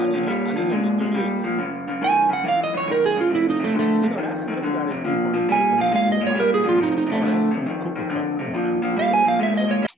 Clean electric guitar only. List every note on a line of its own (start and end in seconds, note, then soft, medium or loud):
0.00 0.10 A#2 medium
0.00 0.11 F3 medium
0.14 0.26 A#2 medium
0.14 0.27 F3 medium
0.27 0.53 A#2 medium
0.27 0.54 G3 medium
0.56 0.69 A#2 medium
0.56 0.70 F3 medium
0.72 0.97 A#2 medium
0.72 0.98 G#3 medium
1.00 1.13 A#2 medium
1.00 1.13 G#3 medium
1.14 1.40 A#2 medium
1.14 1.41 G3 medium
1.44 1.57 A#2 medium
1.44 1.57 F3 medium
1.58 1.84 F#2 medium
1.58 1.84 C#3 medium
1.88 2.00 F#2 medium
1.88 2.01 C#3 medium
2.01 2.27 F#2 medium
2.01 2.27 D#3 medium
2.29 2.43 F#2 medium
2.29 2.43 C#3 medium
2.44 2.70 F#2 medium
2.44 2.71 E3 loud
2.74 2.86 F#2 medium
2.74 2.87 E3 medium
2.88 3.14 F#2 medium
2.88 3.14 D#3 medium
3.16 3.29 F#2 medium
3.16 3.30 C#3 medium
3.30 3.57 F2 medium
3.30 3.57 C3 medium
3.60 3.73 F2 medium
3.60 3.73 C3 medium
3.74 4.00 F2 medium
3.74 4.01 D3 loud
4.03 4.16 F2 medium
4.03 4.17 C3 medium
4.18 4.44 F2 medium
4.18 4.44 D#3 loud
4.48 4.61 F2 medium
4.48 4.61 D#3 medium
4.62 4.88 F2 medium
4.62 4.88 D3 medium
4.90 5.04 F2 medium
4.90 5.04 C3 medium
5.04 5.30 A#2 medium
5.04 5.31 F3 medium
5.33 5.47 A#2 medium
5.33 5.47 F3 medium
5.49 5.74 A#2 medium
5.49 5.75 G3 loud
5.78 5.90 A#2 medium
5.78 5.91 F3 medium
5.91 6.17 A#2 medium
5.91 6.18 G#3 medium
6.21 6.34 A#2 medium
6.21 6.34 G#3 medium
6.35 6.61 A#2 medium
6.35 6.61 G3 medium
6.64 6.77 A#2 medium
6.64 6.78 F3 medium
6.78 7.04 F2 medium
6.78 7.04 C3 medium
7.07 7.20 F2 medium
7.07 7.20 C3 medium
7.22 7.48 F2 loud
7.22 7.48 D3 loud
7.51 7.64 F2 medium
7.51 7.64 C3 medium
7.66 7.92 F2 medium
7.66 7.92 D#3 medium
7.95 8.08 F2 medium
7.95 8.08 D#3 medium
8.10 8.35 F2 medium
8.10 8.35 D3 loud
8.39 8.52 F2 medium
8.39 8.52 C3 medium
8.54 8.79 A#2 medium
8.54 8.79 F3 medium
8.82 8.95 A#2 medium
8.82 8.95 F3 medium
8.96 9.22 A#2 medium
8.96 9.22 G3 medium
9.24 9.38 A#2 medium
9.24 9.38 F3 medium
9.39 9.65 A#2 medium
9.39 9.65 G#3 medium
9.68 9.81 A#2 medium
9.68 9.81 G#3 medium
9.82 9.87 A#2 medium
9.82 9.87 G3 medium